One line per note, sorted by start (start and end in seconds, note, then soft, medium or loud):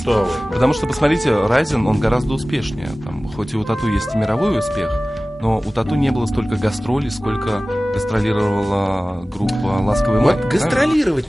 0.00 1.77 E2 medium
0.00 1.78 G3 medium
0.00 1.78 A3 medium
0.00 1.79 B3 medium
0.00 1.80 D4 medium
0.00 1.83 F#5 medium
0.07 0.47 G4 medium
0.50 0.78 B4 medium
0.77 0.94 A4 medium
0.95 1.80 A4 medium
1.81 5.36 D3 medium
1.81 5.37 A3 medium
1.81 5.37 C4 medium
1.81 5.38 E4 medium
1.86 5.38 F#4 medium
3.64 4.10 C5 medium
4.08 4.33 E5 loud
4.35 4.51 D5 medium
4.53 5.38 D5 medium
5.83 9.39 G2 medium
5.83 9.39 A3 medium
5.83 5.93 A#3 medium
5.83 9.41 D4 medium
5.88 9.41 F#5 medium
5.92 9.43 B3 medium
7.23 7.63 G4 medium
7.67 8.08 B4 loud
8.12 8.96 B4 medium
9.42 10.94 B2 medium
9.42 10.94 A3 medium
9.42 10.94 B3 medium
9.42 10.94 D4 medium
9.47 10.94 F#5 medium
9.91 10.32 D5 loud
10.36 10.54 B4 loud
10.53 10.64 A4 medium
10.62 10.94 G4 medium